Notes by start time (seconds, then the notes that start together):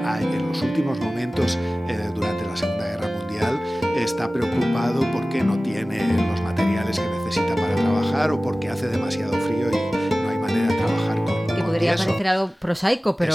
Already playing: D3 F3 A3 D4
0.21 E3 C4
0.62 F3 D4
1.01 A3 F4
1.33 F2 F3
1.39 A3 C4 A4
2.22 F4 C5
2.62 F4 D5
3.02 F4 C5
3.42 C4 A4
3.82 D4 A#4
4.42 C4 A4
4.52 C3 E3
4.61 A#3 G4
5.01 A3 F4
5.39 G3 E4
5.99 A#3 G4
6.09 F2 F3
6.18 A3 F4
6.58 G3 E4
6.98 F4 C5
7.36 D4 A#4
7.57 C4 A4
7.68 G2 D3
7.77 A#3 G4
8.94 C4 A4
9.32 D4 A#4
9.73 E4 C5
9.93 D4 A#4
10.11 C4 A4
10.48 A#3 G4
10.70 D4 A#4
10.79 A2 E3
10.87 C#4 A4
11.28 E4 C#5
11.48 F4 D5
12.08 E4 C#5